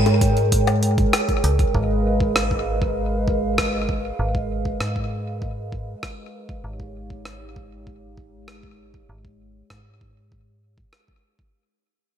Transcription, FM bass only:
0.00 1.06 G#2 medium
1.44 1.65 C#2 medium
1.75 4.12 G#1 medium
4.19 4.73 G#1 loud
4.81 5.96 G#2 medium
6.64 9.02 G#1 medium
9.09 9.63 G#1 loud
9.71 10.85 G#2 medium

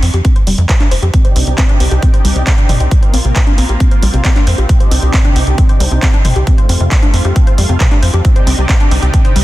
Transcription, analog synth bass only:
0.02 0.10 F2 medium
0.14 0.22 F2 medium
0.47 0.55 F1 medium
0.58 0.66 F2 medium
0.91 0.99 F1 medium
1.03 1.10 F2 medium
1.36 1.44 C2 medium
1.47 1.55 C2 medium
1.80 1.88 C2 medium
1.91 1.99 C2 medium
2.25 2.33 C2 medium
2.36 2.44 C2 medium
2.69 2.77 G1 medium
2.80 2.88 C2 medium
3.14 3.22 A#1 medium
3.25 3.33 A#1 medium
3.58 3.66 A#1 medium
3.69 3.77 A#1 medium
4.03 4.10 A#1 medium
4.14 4.22 A#1 medium
4.47 4.55 F2 medium
4.58 4.66 A#1 medium
4.91 4.99 C2 medium
5.03 5.10 C2 medium
5.36 5.44 C2 medium
5.47 5.55 C2 medium
5.80 5.88 C2 medium
5.91 5.99 C2 medium
6.25 6.33 G1 medium
6.36 6.44 C2 medium
6.69 6.77 F2 medium
6.80 6.88 F2 medium
7.14 7.22 F2 medium
7.25 7.33 F2 medium
7.58 7.66 F2 medium
7.69 7.77 F2 medium
8.03 8.10 F2 medium
8.14 8.22 F2 medium
8.47 8.55 C2 medium
8.58 8.66 C2 medium
8.91 8.99 C2 medium
9.02 9.10 C2 medium
9.36 9.44 C2 medium

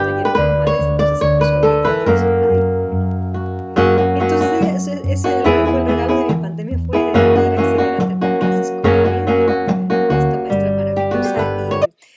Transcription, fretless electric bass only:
0.00 0.19 G1 medium
0.37 0.70 D2 medium
0.79 1.13 D2 medium
1.22 1.89 D2 medium
2.06 2.40 F#2 medium
2.50 2.83 F#2 medium
2.92 3.59 F#2 medium
3.76 4.43 F#2 medium
4.60 4.94 F#3 medium
5.03 5.20 F#2 medium
5.44 6.12 E2 loud
6.29 6.63 E3 medium
6.71 6.88 E2 medium
7.14 7.81 F#2 loud
7.98 8.32 F#3 loud
8.42 8.58 F#3 medium
8.83 9.50 F#2 loud
9.67 10.01 F#3 medium
10.09 10.26 D2 medium
10.51 11.18 G1 medium
11.36 11.86 G1 medium

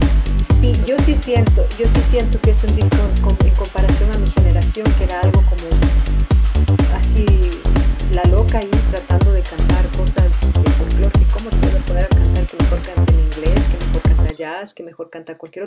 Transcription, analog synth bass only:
0.00 0.20 G1 loud
0.26 0.42 G1 medium
0.50 0.76 G2 loud
0.74 0.83 G1 medium
0.99 1.07 G1 medium
1.12 1.19 C2 medium
1.36 1.43 G2 loud
1.84 2.13 G1 loud
2.19 2.36 G1 medium
2.68 2.76 D2 medium
2.81 2.88 G2 medium
3.05 3.34 A#1 loud
3.40 3.49 G1 loud
3.78 4.07 G1 loud
4.13 4.29 G1 medium
4.37 4.63 G2 loud
4.61 4.70 G1 medium
4.86 4.94 G1 medium
4.99 5.06 C2 medium
5.23 5.30 G2 loud
5.71 6.00 G1 loud
6.07 6.23 G1 medium
6.55 6.63 D2 medium
6.68 6.75 G2 medium
6.92 7.21 A#1 medium
7.28 7.36 F1 loud
7.65 7.94 F1 loud
8.00 8.16 F1 medium
8.24 8.50 F2 loud
8.49 8.57 F1 medium
8.73 8.81 F1 medium
8.86 8.93 A1 medium
9.10 9.17 F2 loud
9.59 9.87 F1 loud
9.94 10.10 F1 medium
10.42 10.51 C2 medium
10.55 10.62 F2 medium
10.79 11.08 A1 loud
11.15 11.23 F1 loud
11.52 11.81 F1 loud
11.87 12.03 F1 medium
12.11 12.37 F2 loud
12.35 12.44 F1 loud
12.60 12.68 F1 medium
12.73 12.80 A1 medium
12.97 13.04 F2 loud
13.46 13.74 F1 loud
13.81 13.97 F1 medium
14.05 14.13 F1 medium
14.18 14.25 F2 loud

